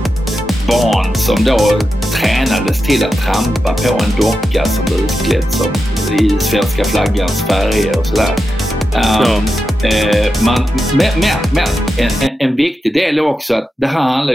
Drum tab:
HH |xxoxxxoxxxoxxxox|xxoxxxoxxxoxxxox|xxoxxxoxxxoxxxoo|xxoxxxoxxxoxxxox|
SD |----o-------o---|----o-------o---|----o---o---o---|----o-------o---|
BD |o---o---o-o-o---|o---o---o---o---|o---o---o-o-o---|o---o---o---o---|

HH |xxoxxxoxxxoxxxox|xxoxxxoxxxoxxxox|xxoxxxoxxxoxxxoo|
SD |----o-------o---|----o-------o---|----o---o---o---|
BD |o---o---o-o-o---|o---o---o---o---|o---o---o-o-o---|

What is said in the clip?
barn som då tränades till att trampa på en docka som var utklädd som, i svenska flaggans färger och sådär. Um, ja. eh, man, men men, men en, en, viktig del är också att det här handlar,